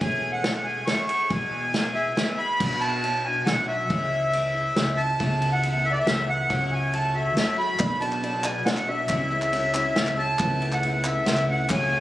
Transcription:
0.01 E1 E3 A3 C#4 G#4 G#5, kick, ride
0.32 F#5
0.44 E3 A3 C#4 G#4, snare, ride
0.64 C#4 G#4 G#5
0.69 A3
0.86 E3 A3 C#4 G#4 C#6, snare, ride
1.09 A3 C#4 G#4, ride
1.30 E1 E2 B2 E3 G#3 B3 G#4 G#5, kick, ride
1.73 E3 G#3 B3 G#4, snare, ride
1.94 E3 G#3 B3 G#4 E5
2.17 E3 G#3 B3 G#4 E5, snare, ride
2.38 E3 G#3 B3 G#4 B5
2.60 B1 B2 F#3 B3 D4 F#4, kick, crash
2.81 A5, ride
3.03 F#3 B3 D4 F#4, ride
3.25 B3 D4 F#4 G#5
3.46 B1 F#3 B3 D4 F#4 F#5, snare, ride
3.68 B3 D4 F#4 E5
3.90 C#2 C#3 E3 G#3 C#4 E4, kick, ride
4.33 E3 G#3 C#4 E4, ride
4.54 G#3 C#4 E4
4.76 C#2 E3 G#3 C#4 E4, snare, ride
4.97 G#3 C#4 E4 A5
5.19 C#2 C#3 E3 A3 B3 E4, kick, ride
5.42 ride
5.52 F#5
5.62 E3 A3 B3 E4, ride
5.84 A3 B3 E4 E5
5.92 D5
5.99 E5
6.05 C#2 E3 A3 B3 E4, snare, ride
6.29 F#5
6.50 C#2 C#3 F#3 A3 C#4 F#4, kick, ride
6.72 G#5
6.93 F#3 A3 C#4 F#4 A5, ride
7.14 A3 C#4 F#4 E5
7.36 F#2 F#3 A3 C#4 F#4 E5, snare, ride
7.58 A3 C#4 F#4 B5
7.79 B1 B2 F#3 B3 D4 F#4 D5, kick, clap, ride
8.01 B3 D4 F#4 D5 A5, clap, ride
8.12 clap
8.22 F#3 B3 D4 F#4 D5, ride
8.44 B3 D4 F#4 D5 G#5, clap
8.65 B1 F#3 B3 D4 F#4 D5 F#5, snare, ride
8.77 clap
8.87 B3 D4 F#4 D5 E5
9.09 C#2 C#3 E3 G#3 C#4 E4 C#5, kick, clap, ride
9.31 G#3 C#4 E4 C#5, clap
9.42 clap
9.52 E3 G#3 C#4 E4 C#5, ride
9.74 G#3 C#4 E4 C#5, clap
9.95 C#2 E3 G#3 C#4 E4, snare, ride
10.07 clap
10.17 G#3 C#4 E4 C#5 A5
10.39 C#2 C#3 E3 A3 B3 C#4 E4 B4, kick, clap, ride
10.61 A3 C#4 E4 B4, clap, ride
10.72 F#5, clap
10.83 E3 A3 B3 C#4 E4 B4, ride
11.04 A3 C#4 E4 B4 E5, clap
11.26 C#2 E3 A3 B3 C#4 E4 B4, snare, ride
11.37 clap
11.48 A3 B3 C#4 E4 B4 F#5
11.69 C#2 C#3 F#3 A3 C#4 F#4 C#5 G#5, kick, clap, ride
11.92 A3 C#4 F#4 C#5

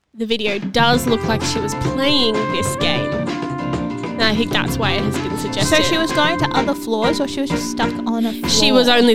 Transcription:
0.47 snare
0.62 high tom
0.78 mid tom
0.92 F1 A3 C4 F4, kick, closed hi-hat, high conga, low agogo, maracas
1.07 F1 G4, closed hi-hat, low conga, low agogo, maracas
1.17 maracas
1.22 A3 C4 F4, kick, high conga
1.26 F1 E4, closed hi-hat
1.32 low conga
1.40 D4 A4, snare, closed hi-hat, low agogo, maracas
1.55 C4, closed hi-hat, high conga
1.62 low conga
1.70 C2 A3 C4 F4, closed hi-hat, low agogo, maracas
1.85 D2 A3 C4 D4 F4 C5, kick, closed hi-hat, high conga, low conga, maracas
2.02 A1 G4, closed hi-hat, low agogo
2.09 low conga, maracas
2.17 D2 A3 F4, muted nylon-string guitar stroke, closed hi-hat, low agogo, maracas
2.33 D3 C5, snare, closed hi-hat, maracas
2.41 low conga, maracas
2.49 C4, closed hi-hat, high conga, low agogo
2.58 G2, maracas
2.64 A3 C4 E4 F4, closed hi-hat, low conga, maracas
2.73 D2, low conga
2.79 G1 F3 A#3 D4 F4 D5, kick, closed hi-hat, high conga, low agogo, maracas
2.95 G1, closed hi-hat, low conga, low agogo, maracas
3.04 maracas
3.11 G2 F3 A#3 D4 E4 F4, kick, closed hi-hat, high conga
3.19 low conga
3.26 D4 F4, snare, closed hi-hat, low agogo, maracas
3.42 C4, closed hi-hat, high conga
3.49 low conga, maracas
3.58 C2 F3 A#3 D4 F4, closed hi-hat, low agogo, maracas
3.73 A#1 F3 A#3 D4, kick, closed hi-hat, high conga, low conga, maracas
3.77 muted nylon-string guitar stroke
3.90 A#2 G4, closed hi-hat, low agogo
3.97 maracas
4.03 F3 A#3 F4, closed hi-hat, high conga, low agogo, maracas
4.08 D4 F4
4.14 F2
4.19 snare, closed hi-hat, maracas
4.27 low conga, maracas
4.35 D4, closed hi-hat, high conga, low agogo
4.43 A#1, maracas
4.51 C2 F3 A#3 D4 E4, closed hi-hat, low conga, maracas
4.59 low conga
4.66 F1 A3 C4, kick, closed hi-hat, high conga, low agogo, maracas
4.70 F4
4.82 F1, closed hi-hat, low conga, low agogo, maracas
4.88 G4
4.98 F1 A3 C4 E4 F4, kick, closed hi-hat, high conga
5.06 low conga
5.13 D4, snare, closed hi-hat, low agogo, maracas
5.19 A4
5.30 C4, closed hi-hat, high conga
5.38 low conga
5.45 A1 A3 C4 F4, closed hi-hat, low agogo, maracas
5.60 D2 A3 C4 D4 F4 C5, kick, closed hi-hat, high conga, low conga, maracas
5.78 A1 G4, closed hi-hat, low agogo
5.85 low conga
5.92 D2 A3 C4 F4, closed hi-hat, high conga, low agogo, maracas
6.08 D3 C5, snare, closed hi-hat, maracas
6.16 low conga, maracas
6.24 D4, closed hi-hat, high conga, low agogo
6.32 G2, maracas
6.38 A3 C4, muted nylon-string guitar stroke, closed hi-hat, low conga, maracas
6.43 E4
6.48 A1, low conga
6.55 G1 G3 A#3 D4 F4 G4 A#4, kick, snare, high conga, low agogo, maracas
7.02 G1 G3 A#3 D4 F4 G4 A#4, kick, snare, high conga, low agogo, maracas
7.50 A#1 F3 A#3 D4 F4 A#4, kick, snare, high conga, low agogo, maracas
7.80 A#1 F3 A#3 D4 F4 A#4, kick, snare, high conga, low agogo, maracas
8.43 F1 F3 A3 C4 F4, kick, snare, crash, high conga, low agogo, maracas

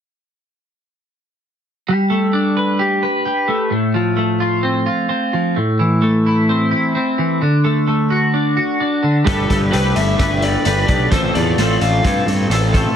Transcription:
1.89 G3
2.10 A3
2.33 D4
2.57 B4
2.79 G4
3.03 B4
3.25 G4
3.48 A3
3.70 A2
3.94 F3
4.17 A3
4.40 F4
4.63 C4
4.86 F4
5.09 C4
5.33 F3
5.56 A2
5.79 E3
6.02 A3
6.26 E4
6.49 C4
6.71 E4
6.95 C4
7.18 E3
7.42 D3
7.65 A3
7.87 A3
8.10 F#4
8.34 D4
8.57 F#4
8.80 D4
9.03 D3
9.25 G1 G3 A3 D4 G4 B4, kick, closed hi-hat
9.29 A4
9.50 G1 A4, kick, closed hi-hat
9.71 C2 G3 A3 D4 G4 B4, closed hi-hat
9.94 G1 D4 G4 B4 E5, closed hi-hat
10.18 G1 A3 D4 G4 B4, kick, closed hi-hat
10.42 D5, closed hi-hat
10.65 G1 A3 D4 G4 B4, closed hi-hat
10.86 B1 D4 G4 B4 D5, kick, closed hi-hat
11.11 A1 A2 F3 A3 C4 F4 A4 C5, kick, closed hi-hat
11.35 E2 D5, closed hi-hat
11.58 A1 A2 F3 A3 C4 F4 A4, closed hi-hat
11.80 A1 A3 C4 F4 A4 F5, closed hi-hat
12.03 G2 A3 C4 F4 A4, kick, closed hi-hat
12.27 G2, closed hi-hat
12.50 A1 A3 C4 F4 A4, closed hi-hat
12.72 A3 C4 F4 A4, kick, closed hi-hat

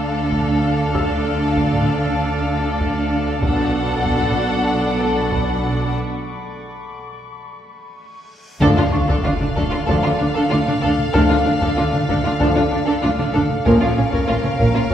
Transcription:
Already playing: D2 D3 D4 A4 D5 F5
0.32 taiko
0.95 E6, taiko
1.57 taiko
1.73 taiko low-mid
2.81 taiko
3.42 B1 B2 D4 A4 D5 F#5 B5 C#6, taiko
4.05 taiko
4.22 taiko low-mid
4.68 D6
5.00 A4 A5
5.32 taiko
5.97 reverse cymbal
7.36 C#6
8.61 D2 D3 F3 A3 D4 A4 D5 F5, taiko, sub drop
8.77 D3 D4 F4
8.92 D2 D3 D4 C#6
9.08 D3 D4 A4, taiko
9.24 D2 D3 D4 F4
9.40 D3 D4, taiko mid
9.55 D2 D3 D4 A4, taiko
9.71 D3 D4 F4, taiko rim
9.86 D2 D3 F3 A3 D4 A4, taiko
10.03 D3 D4 F4, taiko rim
10.18 D2 D3 D4
10.33 D3 D4 A4
10.50 D2 D3 D4 F4
10.66 D3 D4, taiko mid
10.82 D2 D3 D4 A4
10.99 taiko mid
11.13 D2 D3 F3 A3 D4 A4 F6, taiko
11.29 D3 D4 F4
11.45 D2 D3 D4
11.61 D3 D4 A4, taiko
11.76 D2 D3 D4 F4
11.91 D3 D4, taiko mid
12.08 D2 D3 D4 A4, taiko
12.24 D3 D4 F4
12.40 D2 D3 F3 A3 D4 A4, taiko
12.56 D3 D4 F4
12.71 D2 D3 D4
12.86 D3 D4 A4
13.02 D2 D3 D4 F4
13.18 D3 D4, taiko mid
13.33 D2 D3 D4 A4
13.50 taiko mid
13.62 A#2 A#3 C#4 A#4 C#5 F5 D7, taiko
13.66 A#1 A#2 F3 A#4 F5
13.80 A#2 C#4 F4
13.97 A#1 A#2 C#4
14.12 A#2 C#4 A#4, taiko
14.28 A#1 A#2 C#4 F4
14.43 A#2 C#4, taiko mid
14.59 A#1 A#2 C#4 A#4, taiko
14.75 A#2 C#4 F4
14.90 C#4

